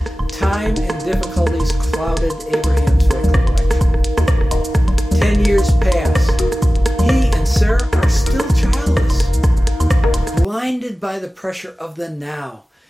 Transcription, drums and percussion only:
0.06 cross-stick soft
0.06 shaker medium
0.19 low woodblock soft
0.29 closed hi-hat medium
0.43 cross-stick medium
0.43 shaker soft
0.53 low woodblock soft
0.53 shaker medium
0.66 cross-stick soft
0.76 closed hi-hat medium
0.76 shaker soft
0.90 cross-stick medium
0.90 low woodblock soft
0.90 shaker soft
1.00 shaker medium
1.13 cross-stick soft
1.13 closed hi-hat soft
1.13 low conga medium
1.23 closed hi-hat medium
1.23 low woodblock soft
1.23 shaker medium
1.36 low conga medium
1.36 shaker soft
1.47 cross-stick medium
1.47 shaker soft
1.60 low woodblock soft
1.60 shaker soft
1.70 cross-stick soft
1.70 closed hi-hat medium
1.83 shaker soft
1.93 cross-stick medium
1.93 low woodblock soft
1.93 shaker medium
2.17 cross-stick soft
2.17 closed hi-hat medium
2.30 low woodblock soft
2.30 shaker soft
2.40 shaker medium
2.53 cross-stick medium
2.53 closed hi-hat soft
2.64 closed hi-hat medium
2.64 low woodblock soft
2.64 shaker soft
2.77 cross-stick soft
2.77 shaker soft
2.87 kick loud
2.87 cross-stick soft
2.87 shaker medium
3.00 closed hi-hat soft
3.11 cross-stick medium
3.11 closed hi-hat medium
3.11 low woodblock soft
3.11 shaker medium
3.24 low conga medium
3.24 shaker soft
3.34 kick loud
3.34 cross-stick soft
3.34 cross-stick medium
3.34 shaker soft
3.47 closed hi-hat soft
3.47 low woodblock soft
3.58 closed hi-hat medium
3.71 cross-stick medium
3.71 shaker soft
3.81 kick loud
3.81 low woodblock soft
3.81 shaker medium
3.94 cross-stick soft
4.04 closed hi-hat loud
4.18 cross-stick medium
4.18 low woodblock soft
4.18 shaker soft
4.28 kick loud
4.28 cross-stick loud
4.28 shaker medium
4.41 cross-stick soft
4.51 closed hi-hat medium
4.51 low woodblock soft
4.51 shaker medium
4.65 shaker soft
4.75 kick loud
4.75 cross-stick medium
4.75 shaker medium
4.88 closed hi-hat soft
4.88 low conga medium
4.88 low woodblock soft
4.98 cross-stick soft
4.98 closed hi-hat medium
4.98 shaker medium
5.11 low conga medium
5.11 shaker soft
5.22 kick loud
5.22 cross-stick medium
5.22 cross-stick loud
5.22 low woodblock soft
5.22 shaker soft
5.35 closed hi-hat soft
5.45 cross-stick soft
5.45 closed hi-hat loud
5.58 low woodblock soft
5.58 shaker soft
5.69 kick loud
5.69 shaker medium
5.82 cross-stick medium
5.92 closed hi-hat loud
5.92 low woodblock soft
6.05 cross-stick soft
6.05 shaker soft
6.15 kick loud
6.15 cross-stick loud
6.15 shaker medium
6.29 cross-stick medium
6.29 low woodblock soft
6.39 closed hi-hat loud
6.39 shaker medium
6.52 cross-stick soft
6.52 shaker soft
6.62 kick loud
6.62 low woodblock soft
6.62 shaker medium
6.75 closed hi-hat soft
6.86 cross-stick medium
6.86 closed hi-hat medium
6.86 shaker soft
6.99 low conga medium
6.99 low woodblock soft
6.99 shaker soft
7.09 kick loud
7.09 cross-stick loud
7.09 cross-stick soft
7.09 shaker soft
7.22 closed hi-hat soft
7.33 cross-stick medium
7.33 closed hi-hat loud
7.33 low woodblock soft
7.46 shaker soft
7.56 kick loud
7.56 cross-stick soft
7.56 shaker medium
7.69 low woodblock soft
7.80 closed hi-hat loud
7.93 cross-stick medium
7.93 shaker soft
8.03 kick loud
8.03 cross-stick medium
8.03 low woodblock soft
8.03 shaker medium
8.16 cross-stick soft
8.26 closed hi-hat loud
8.26 shaker soft
8.40 cross-stick medium
8.40 low woodblock soft
8.40 shaker soft
8.50 kick loud
8.50 shaker medium
8.63 cross-stick soft
8.63 closed hi-hat soft
8.63 low conga medium
8.73 closed hi-hat loud
8.73 low woodblock soft
8.73 shaker soft
8.86 low conga medium
8.86 shaker soft
8.97 kick loud
8.97 cross-stick medium
8.97 shaker soft
9.10 closed hi-hat soft
9.10 low woodblock soft
9.10 shaker soft
9.20 cross-stick soft
9.20 closed hi-hat loud
9.33 shaker soft
9.44 kick loud
9.44 cross-stick medium
9.44 low woodblock soft
9.44 shaker medium
9.57 shaker soft
9.67 cross-stick soft
9.67 closed hi-hat loud
9.80 low woodblock soft
9.80 shaker soft
9.90 kick loud
9.90 cross-stick medium
9.90 shaker soft
10.04 cross-stick medium
10.14 closed hi-hat loud
10.14 low woodblock soft
10.14 shaker soft
10.27 cross-stick soft
10.27 shaker soft
10.37 kick loud
10.37 cross-stick soft
10.37 shaker medium

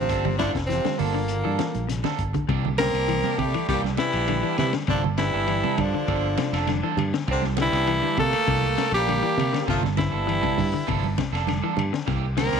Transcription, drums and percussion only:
0.09 kick medium
0.09 closed hi-hat medium
0.25 high conga medium
0.25 low conga medium
0.39 kick medium
0.39 snare medium
0.39 closed hi-hat medium
0.39 high conga loud
0.55 kick medium
0.55 snare medium
0.55 closed hi-hat soft
0.70 snare soft
0.70 closed hi-hat medium
0.84 snare medium
0.84 closed hi-hat soft
0.84 high conga medium
0.99 open hi-hat medium
0.99 low conga medium
1.28 closed hi-hat medium
1.59 snare medium
1.59 closed hi-hat medium
1.59 high conga medium
1.75 closed hi-hat soft
1.75 high conga medium
1.89 snare soft
1.89 closed hi-hat medium
2.04 snare medium
2.04 low conga medium
2.19 kick medium
2.19 closed hi-hat medium
2.34 kick medium
2.34 closed hi-hat soft
2.34 low conga medium
2.49 kick loud
2.49 ride bell medium
2.65 low conga medium
2.78 snare medium
2.78 ride bell medium
2.78 high conga loud
2.95 ride bell medium
3.09 ride bell medium
3.23 high conga medium
3.39 kick medium
3.39 ride bell medium
3.39 low conga medium
3.54 ride bell soft
3.68 kick medium
3.68 snare soft
3.68 ride bell soft
3.84 snare soft
3.84 high conga medium
3.97 snare medium
3.97 ride bell soft
3.97 high conga medium
4.13 ride bell medium
4.28 ride bell medium
4.28 high conga medium
4.58 snare soft
4.58 ride bell medium
4.58 high conga medium
4.58 low conga medium
4.73 snare medium
4.73 ride bell medium
4.87 kick loud
4.87 snare soft
4.87 ride bell medium
5.04 high conga medium
5.04 low conga medium
5.18 snare medium
5.18 ride bell medium
5.18 high conga loud
5.48 ride bell medium
5.64 high conga medium
5.78 kick medium
5.78 ride bell medium
5.78 low conga medium
6.08 kick medium
6.08 ride bell medium
6.38 snare medium
6.38 ride bell medium
6.38 high conga medium
6.54 snare soft
6.54 ride bell medium
6.67 snare soft
6.67 ride bell medium
6.67 high conga medium
6.97 ride bell medium
6.97 high conga medium
6.97 low conga medium
7.14 snare medium
7.28 kick loud
7.28 ride bell medium
7.42 snare soft
7.42 high conga medium
7.57 snare medium
7.57 ride bell medium
7.57 high conga loud
7.73 snare soft
7.73 ride bell medium
7.87 ride bell medium
8.03 high conga medium
8.17 kick medium
8.17 ride bell medium
8.17 low conga medium
8.33 ride bell medium
8.47 kick medium
8.47 ride bell medium
8.63 high conga medium
8.78 snare medium
8.78 ride bell medium
8.78 high conga medium
8.94 snare soft
8.94 ride bell medium
9.08 ride bell medium
9.08 high conga medium
9.38 ride bell medium
9.38 low conga medium
9.54 snare medium
9.54 ride bell medium
9.68 kick medium
9.68 snare soft
9.68 ride bell medium
9.83 snare soft
9.83 high conga medium
9.83 low conga medium
9.97 kick medium
9.97 snare medium
9.97 ride bell medium
9.97 high conga loud
10.29 ride bell soft
10.43 kick medium
10.43 high conga medium
10.58 kick medium
10.58 open hi-hat medium
10.58 low conga medium
10.88 kick medium
10.88 ride bell medium
11.04 high conga medium
11.18 kick medium
11.18 snare medium
11.18 ride bell medium
11.18 high conga medium
11.35 snare soft
11.35 ride bell medium
11.47 snare soft
11.47 ride bell medium
11.47 high conga medium
11.77 ride bell medium
11.77 low conga medium
11.94 snare medium
12.07 kick medium
12.07 snare soft
12.07 ride bell medium
12.37 snare medium
12.37 ride bell medium
12.37 high conga loud
12.53 snare soft
12.53 ride bell medium

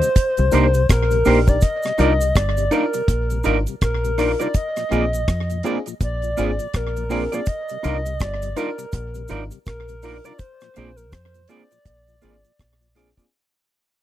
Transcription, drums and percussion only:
0.02 closed hi-hat medium
0.02 cabasa medium
0.16 kick loud
0.16 closed hi-hat loud
0.16 cabasa medium
0.37 closed hi-hat soft
0.37 cabasa soft
0.52 closed hi-hat medium
0.52 cabasa medium
0.74 closed hi-hat soft
0.74 cabasa medium
0.89 kick loud
0.89 cross-stick loud
0.89 closed hi-hat medium
0.89 cabasa medium
1.11 closed hi-hat medium
1.11 cabasa soft
1.25 open hi-hat medium
1.25 cabasa soft
1.48 kick loud
1.48 closed hi-hat soft
1.48 cabasa medium
1.61 kick loud
1.61 closed hi-hat medium
1.61 cabasa medium
1.83 cross-stick medium
1.83 closed hi-hat soft
1.83 cabasa medium
1.98 closed hi-hat medium
1.98 cabasa soft
2.21 closed hi-hat medium
2.21 cabasa medium
2.36 kick loud
2.36 cross-stick loud
2.36 closed hi-hat medium
2.36 cabasa medium
2.57 closed hi-hat medium
2.57 cabasa soft
2.71 closed hi-hat medium
2.71 cabasa medium
2.94 closed hi-hat medium
2.94 cabasa medium
3.08 kick loud
3.08 closed hi-hat loud
3.08 cabasa medium
3.30 closed hi-hat soft
3.30 cabasa soft
3.44 closed hi-hat medium
3.44 cabasa medium
3.67 closed hi-hat soft
3.67 cabasa medium
3.81 kick loud
3.81 cross-stick loud
3.81 closed hi-hat medium
3.81 cabasa medium
4.05 closed hi-hat medium
4.05 cabasa soft
4.18 cross-stick medium
4.18 open hi-hat medium
4.18 cabasa soft
4.40 closed hi-hat medium
4.40 cabasa medium
4.54 kick loud
4.54 closed hi-hat loud
4.54 cabasa medium
4.76 cross-stick medium
4.76 closed hi-hat soft
4.76 cabasa medium
4.92 closed hi-hat medium
4.92 cabasa soft
5.13 closed hi-hat medium
5.13 cabasa medium
5.28 kick loud
5.28 cross-stick loud
5.28 closed hi-hat medium
5.28 cabasa medium
5.50 closed hi-hat medium
5.50 cabasa soft
5.63 closed hi-hat medium
5.63 cabasa medium
5.86 closed hi-hat medium
5.86 cabasa medium
6.01 kick loud
6.01 closed hi-hat loud
6.01 cabasa medium
6.22 closed hi-hat soft
6.22 cabasa soft
6.37 closed hi-hat medium
6.37 cabasa medium
6.59 closed hi-hat medium
6.59 cabasa medium
6.74 kick medium
6.74 cross-stick medium
6.74 closed hi-hat medium
6.74 cabasa medium
6.97 closed hi-hat medium
6.97 cabasa soft
7.10 open hi-hat medium
7.10 cabasa soft
7.32 closed hi-hat medium
7.32 cabasa medium
7.46 kick loud
7.46 closed hi-hat medium
7.46 cabasa medium
7.69 closed hi-hat soft
7.69 cabasa soft
7.84 closed hi-hat medium
7.84 cabasa soft
8.06 closed hi-hat medium
8.06 cabasa medium
8.20 kick loud
8.20 cross-stick loud
8.20 closed hi-hat medium
8.20 cabasa medium
8.42 closed hi-hat medium
8.42 cabasa medium
8.57 closed hi-hat medium
8.57 cabasa medium
8.79 closed hi-hat medium
8.79 cabasa medium
8.92 kick loud
8.92 closed hi-hat loud
8.92 cabasa medium
9.15 closed hi-hat soft
9.15 cabasa soft
9.28 closed hi-hat medium
9.28 cabasa medium
9.51 closed hi-hat soft
9.51 cabasa medium
9.66 kick loud
9.66 cross-stick medium
9.66 closed hi-hat medium
9.66 cabasa medium
9.88 closed hi-hat medium
9.88 cabasa soft
10.02 open hi-hat medium
10.02 cabasa soft
10.24 closed hi-hat medium
10.24 cabasa medium
10.39 kick loud
10.39 closed hi-hat medium
10.39 cabasa medium
10.61 cross-stick medium
10.61 closed hi-hat soft
10.61 cabasa soft
10.76 closed hi-hat medium
10.76 cabasa soft
10.97 closed hi-hat medium
10.97 cabasa medium
11.12 kick loud
11.12 cross-stick loud
11.12 closed hi-hat medium
11.12 cabasa medium
11.34 closed hi-hat medium
11.34 cabasa soft
11.48 closed hi-hat medium
11.48 cabasa soft
11.71 closed hi-hat soft
11.71 cabasa medium
11.86 kick loud
11.86 closed hi-hat loud
11.86 cabasa medium
12.07 closed hi-hat soft
12.07 cabasa soft
12.22 closed hi-hat medium
12.22 cabasa medium
12.44 closed hi-hat soft
12.44 cabasa medium
12.59 kick loud
12.59 cross-stick medium
12.59 closed hi-hat medium
12.59 cabasa medium
12.81 closed hi-hat medium
12.81 cabasa soft
12.95 cross-stick medium
12.95 closed hi-hat medium
12.95 cabasa soft
13.18 kick medium
13.18 closed hi-hat soft
13.18 cabasa medium

